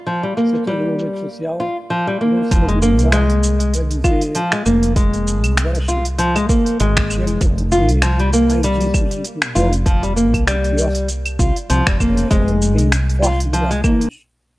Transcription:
0.07 nylon-string guitar F3, shaker
0.23 nylon-string guitar G3
0.37 nylon-string guitar A#3, shaker
0.55 shaker
0.67 nylon-string guitar G3, shaker
0.99 shaker
1.16 shaker
1.60 nylon-string guitar F4
1.90 nylon-string guitar F3
2.07 nylon-string guitar G3
2.21 nylon-string guitar A#3
2.51 fretless electric bass F1, nylon-string guitar F3, kick, open hi-hat, shaker
2.68 nylon-string guitar G#3, open hi-hat
2.82 nylon-string guitar A#3, shaker
2.99 fretless electric bass C2, open hi-hat, shaker
3.12 nylon-string guitar G#3, finger snap, open hi-hat, shaker
3.30 open hi-hat
3.43 shaker
3.60 open hi-hat, shaker
3.74 open hi-hat, shaker
3.91 open hi-hat, shaker
4.04 nylon-string guitar F4, kick, claves, shaker
4.21 open hi-hat, shaker
4.35 nylon-string guitar F3, open hi-hat, shaker
4.52 nylon-string guitar G#3, finger snap, shaker
4.66 fretless electric bass F1, nylon-string guitar A#3, shaker
4.83 open hi-hat, shaker
4.96 nylon-string guitar G#3, kick, open hi-hat, shaker
5.13 open hi-hat, shaker
5.27 shaker
5.44 fretless electric bass C2, open hi-hat, claves, shaker
5.57 finger snap, open hi-hat, shaker
5.75 open hi-hat, shaker
5.88 nylon-string guitar F4, shaker
6.05 open hi-hat, shaker
6.18 nylon-string guitar F3, open hi-hat, shaker
6.36 nylon-string guitar G#3, open hi-hat, claves, shaker
6.49 nylon-string guitar A#3, kick, shaker
6.66 open hi-hat, shaker
6.80 fretless electric bass G#1, nylon-string guitar G#3, open hi-hat, shaker
6.97 finger snap, kick, shaker
7.10 claves, shaker
7.27 fretless electric bass F1, open hi-hat, shaker
7.41 fretless electric bass F1, kick, open hi-hat, shaker
7.58 open hi-hat
7.72 nylon-string guitar F4, shaker
7.89 fretless electric bass C2, open hi-hat, shaker
8.02 nylon-string guitar F3, finger snap, open hi-hat, shaker
8.19 nylon-string guitar G3, open hi-hat
8.33 nylon-string guitar A#3, shaker
8.50 open hi-hat, shaker
8.63 nylon-string guitar G3, open hi-hat, shaker
8.80 open hi-hat, shaker
8.94 kick, claves, shaker
9.11 open hi-hat, shaker
9.24 open hi-hat, shaker
9.42 finger snap, shaker
9.55 fretless electric bass F1, nylon-string guitar F4, shaker
9.73 open hi-hat, shaker
9.86 nylon-string guitar F3, kick, open hi-hat, shaker
10.03 nylon-string guitar G3, open hi-hat, shaker
10.16 nylon-string guitar A#3, shaker
10.34 fretless electric bass C2, kick, open hi-hat, claves, shaker
10.47 nylon-string guitar G3, finger snap, open hi-hat, shaker
10.64 open hi-hat, shaker
10.78 shaker
10.95 open hi-hat, shaker
11.08 open hi-hat, shaker
11.26 open hi-hat, claves, shaker
11.39 fretless electric bass C2, nylon-string guitar F4, kick, shaker
11.56 open hi-hat, shaker
11.70 fretless electric bass C2, nylon-string guitar F3, open hi-hat, shaker
11.87 fretless electric bass F1, nylon-string guitar G3, finger snap, kick, shaker
12.00 nylon-string guitar A#3, kick, claves, shaker
12.17 open hi-hat, shaker
12.31 fretless electric bass F1, nylon-string guitar G#3, kick, open hi-hat, shaker
12.48 open hi-hat
12.62 shaker
12.78 fretless electric bass C2, open hi-hat, shaker
12.92 finger snap, open hi-hat, shaker
13.10 open hi-hat
13.22 nylon-string guitar F4, shaker
13.40 open hi-hat, shaker
13.53 nylon-string guitar F3, open hi-hat, shaker
13.71 nylon-string guitar G#3, open hi-hat, shaker
13.84 nylon-string guitar A#3, kick, claves, shaker
14.01 open hi-hat, shaker

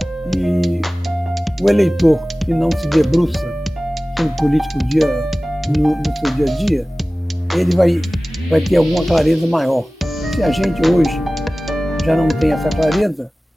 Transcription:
0.01 808-style bass F1, grand piano C5, kick, closed hi-hat
0.33 808-style bass F2, kick, closed hi-hat
0.43 grand piano D#5
0.64 closed hi-hat
0.84 clap, closed hi-hat
1.05 grand piano F5, closed hi-hat
1.26 grand piano F5
1.37 closed hi-hat
1.47 808-style bass F1, kick
1.58 closed hi-hat
1.68 808-style bass F2, grand piano C5, closed hi-hat
2.00 808-style bass F1, kick, closed hi-hat
2.09 grand piano D#5
2.20 808-style bass D#1
2.30 808-style bass F1, closed hi-hat
2.41 808-style bass F1, kick
2.51 grand piano F5
2.62 808-style bass A1
2.71 808-style bass C2, grand piano D5, kick, closed hi-hat
2.83 closed hi-hat
2.93 grand piano C5, clap, closed hi-hat
3.04 808-style bass F1, kick
3.14 closed hi-hat
3.25 808-style bass F2
3.34 808-style bass G1, grand piano D5, kick, closed hi-hat
3.66 808-style bass F1, kick, closed hi-hat
3.76 grand piano F5
3.97 closed hi-hat
4.18 clap, closed hi-hat
4.38 grand piano G5, closed hi-hat
4.59 grand piano G5
4.70 closed hi-hat
4.80 808-style bass G1, kick
4.91 closed hi-hat
5.01 grand piano D5, closed hi-hat
5.33 808-style bass G1, kick, closed hi-hat
5.43 grand piano F5
5.64 808-style bass D3, closed hi-hat
5.75 808-style bass G1, kick
5.84 grand piano G5
5.95 808-style bass F1
6.05 808-style bass G1, grand piano F5, kick, closed hi-hat
6.16 closed hi-hat
6.26 clap
6.47 grand piano D#5, open hi-hat
6.68 808-style bass F1, kick, closed hi-hat, riser
7.00 808-style bass F2, kick, closed hi-hat
7.30 closed hi-hat
7.51 clap, closed hi-hat
7.71 closed hi-hat
8.04 closed hi-hat
8.14 808-style bass F1, kick
8.25 closed hi-hat
8.34 808-style bass F2, closed hi-hat
8.66 808-style bass F1, kick, closed hi-hat
8.87 808-style bass D#1
8.97 808-style bass F1, closed hi-hat
9.08 808-style bass F1, kick
9.18 kick, snare
10.01 808-style bass G1, grand piano D3 D5, ambient pad G3 A#3 D4 A#4, kick, closed hi-hat, crash, impact
10.21 grand piano D4, flute D#5
10.33 808-style bass F1, kick, closed hi-hat
10.43 grand piano G3 F5, flute F5
10.63 grand piano A#3, cross-stick, closed hi-hat
10.85 grand piano D3, clap, closed hi-hat
11.05 grand piano D4 G5, closed hi-hat
11.26 grand piano D4 G5
11.37 closed hi-hat
11.47 808-style bass G1, grand piano D5, flute G5, kick, cross-stick
11.58 closed hi-hat
11.68 grand piano D3 D5, closed hi-hat
11.88 grand piano D4, flute D5
12.00 808-style bass G1, kick, closed hi-hat
12.09 grand piano G3 F5
12.30 808-style bass D3, grand piano A#3, flute F5, cross-stick, closed hi-hat
12.41 808-style bass G1, kick
12.51 grand piano D3 G5
12.62 808-style bass F1
12.71 808-style bass G1, grand piano D4 F5, flute G5, kick, closed hi-hat
12.83 closed hi-hat
12.92 grand piano D4, clap

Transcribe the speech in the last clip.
e o eleitor que não se debruça sobre político dia, no, no seu dia a dia, ele vai, vai ter alguma clareza maior. Se a gente hoje já não tem essa clareza,